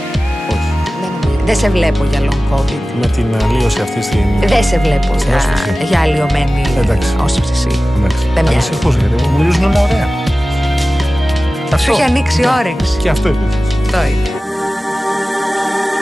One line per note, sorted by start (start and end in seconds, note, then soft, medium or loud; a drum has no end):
0.00 1.25 C#3 medium
0.00 1.31 C#3 medium
0.00 1.21 D#3 medium
0.00 0.14 F3 medium
0.00 0.87 A#3 medium
0.00 4.09 A#3 medium
0.00 1.25 C#4 medium
0.00 0.50 D#4 medium
0.00 1.21 F4 medium
0.00 1.26 F4 medium
0.00 1.25 A#4 medium
0.00 1.26 D#5 medium
0.00 0.16 F5 medium
0.00 downlifter medium
0.14 1.31 F3 medium
0.14 0.73 G#5 medium
0.14 kick medium
0.14 closed hi-hat medium
0.51 0.83 D#2 medium
0.51 2.31 D#4 medium
0.51 closed hi-hat medium
0.71 1.25 A#5 medium
0.86 1.63 A#3 medium
0.86 cross-stick loud
0.86 closed hi-hat medium
1.22 2.68 G#1 loud
1.22 1.58 G#2 medium
1.22 4.10 C#3 medium
1.22 2.40 G#3 medium
1.22 2.40 D#4 medium
1.22 2.41 F#4 medium
1.22 6.61 G#4 medium
1.22 2.41 A#4 medium
1.22 kick loud
1.22 closed hi-hat medium
1.27 2.42 C#5 medium
1.59 4.12 G#2 medium
1.59 closed hi-hat medium
1.95 3.04 F#3 medium
1.95 closed hi-hat soft
2.13 closed hi-hat medium
2.32 3.40 C#4 medium
2.32 cross-stick medium
2.32 closed hi-hat medium
2.68 3.76 A#3 medium
2.68 closed hi-hat medium
3.03 4.84 F#3 medium
3.03 kick medium
3.03 closed hi-hat medium
3.40 3.73 G#1 medium
3.40 5.21 C#4 medium
3.40 3.61 A#5 loud
3.40 closed hi-hat medium
3.60 3.77 G#5 medium
3.76 5.24 A#3 medium
3.76 4.52 F#5 loud
3.76 cross-stick loud
3.76 closed hi-hat medium
4.11 5.58 F#1 loud
4.11 4.47 F#2 medium
4.11 6.63 C#3 medium
4.11 5.30 F3 medium
4.11 5.29 F#3 medium
4.11 5.29 C#4 medium
4.11 5.30 G#4 medium
4.11 12.76 A#4 medium
4.11 kick loud
4.11 closed hi-hat medium
4.16 5.31 A#4 medium
4.48 6.65 F#2 medium
4.48 5.24 F5 loud
4.48 closed hi-hat medium
4.85 5.92 F3 medium
4.85 closed hi-hat soft
5.03 closed hi-hat medium
5.21 5.39 B3 medium
5.21 5.42 C#5 medium
5.21 cross-stick medium
5.21 closed hi-hat medium
5.39 6.29 C#4 medium
5.39 5.79 D#5 medium
5.57 5.75 G#3 medium
5.57 closed hi-hat medium
5.75 6.73 A#3 medium
5.75 5.94 F5 medium
5.93 6.73 F3 medium
5.93 6.45 F5 medium
5.93 kick medium
5.93 closed hi-hat medium
6.29 6.62 G#1 medium
6.29 6.48 B3 medium
6.29 closed hi-hat medium
6.48 6.73 C#4 medium
6.48 6.99 F#5 medium
6.64 6.98 F#1 loud
6.64 7.38 F#2 medium
6.64 7.37 E3 medium
6.64 6.94 F#3 medium
6.64 6.95 C#4 medium
6.64 6.95 E4 medium
6.64 7.37 F#4 medium
6.64 6.96 G#4 medium
6.64 cross-stick loud
6.64 closed hi-hat medium
6.69 6.96 A#4 medium
6.84 kick medium
7.00 7.34 A#1 medium
7.00 7.30 F#3 medium
7.00 7.31 C#4 medium
7.00 7.45 C#4 medium
7.00 7.31 E4 medium
7.00 7.32 G#4 medium
7.00 closed hi-hat medium
7.05 7.32 C#5 medium
7.37 8.60 B1 loud
7.37 8.54 B2 medium
7.37 10.24 B2 medium
7.37 10.27 B2 medium
7.37 8.54 B3 medium
7.37 10.24 D#4 medium
7.37 8.55 D#4 medium
7.37 8.56 A#4 medium
7.37 kick loud
7.37 closed hi-hat medium
7.41 8.56 C#5 medium
7.74 8.81 F#3 medium
7.74 closed hi-hat medium
8.10 9.18 D#4 medium
8.10 cross-stick medium
8.10 closed hi-hat medium
8.46 9.54 A#3 medium
8.46 closed hi-hat medium
8.82 9.15 B2 loud
8.82 10.34 F#3 medium
8.82 kick medium
8.82 closed hi-hat medium
9.00 kick medium
9.18 9.56 D#2 medium
9.18 9.91 D#4 medium
9.18 9.40 A#5 loud
9.18 closed hi-hat medium
9.38 9.58 G#5 medium
9.54 9.87 B1 loud
9.54 11.35 A#3 medium
9.54 10.31 F#5 loud
9.54 cross-stick loud
9.54 closed hi-hat medium
9.73 kick medium
9.89 10.07 C2 medium
9.89 10.19 B2 medium
9.89 10.20 B3 medium
9.89 10.66 D#4 medium
9.89 10.20 D#4 medium
9.89 10.21 A#4 medium
9.89 kick medium
9.89 closed hi-hat medium
9.94 10.22 D#5 medium
10.25 11.50 C#2 loud
10.25 11.43 C#3 medium
10.25 12.87 C#3 medium
10.25 12.77 D#3 medium
10.25 11.44 C#4 medium
10.25 12.77 F4 medium
10.25 11.44 F4 medium
10.25 11.45 A#4 medium
10.25 kick loud
10.25 closed hi-hat medium
10.29 11.45 D#5 medium
10.29 11.03 F5 loud
10.63 11.71 F3 medium
10.63 closed hi-hat soft
10.81 closed hi-hat medium
10.99 12.08 D#4 medium
10.99 11.18 C#5 medium
10.99 cross-stick medium
10.99 closed hi-hat medium
11.19 11.52 D#5 medium
11.35 12.44 A#3 medium
11.35 closed hi-hat medium
11.55 11.71 F5 medium
11.71 12.87 F3 medium
11.71 12.29 G#5 loud
11.71 kick medium
11.71 closed hi-hat medium
12.08 12.40 D#2 medium
12.08 13.88 D#4 medium
12.08 closed hi-hat medium
12.28 12.81 A#5 medium
12.43 13.20 A#3 medium
12.43 cross-stick loud
12.43 closed hi-hat medium
12.78 14.25 G#1 loud
12.78 13.15 G#2 medium
12.78 14.42 C#3 medium
12.78 13.96 G#3 medium
12.78 14.42 A#3 medium
12.78 13.96 D#4 medium
12.78 14.42 F#4 medium
12.78 13.97 F#4 medium
12.78 13.98 A#4 medium
12.78 kick loud
12.78 closed hi-hat medium
12.83 13.98 C#5 medium
13.16 14.42 G#2 medium
13.16 closed hi-hat medium
13.52 14.42 F#3 medium
13.52 closed hi-hat soft
13.71 closed hi-hat medium
13.89 14.07 B3 medium
13.89 cross-stick medium
13.89 closed hi-hat medium
14.07 14.42 C#4 medium
14.25 14.42 A#3 medium
14.25 closed hi-hat medium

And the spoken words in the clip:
Όχι. Δεν, νομίζω. Δεν σε βλέπω για long covid. Με την αλλίωση αυτή στην. Δεν σε βλέπω στην για, όσφρηση. για αλλοιωμένη Εντάξει. όσφρηση. Εντάξει. Δεν μοιάζει. Ανησυχούσα γιατί μου μυρίζουν όλα ωραία. Σου έχει ανοίξει Ναι. όρεξη. Και αυτό επίσης. Αυτό είναι.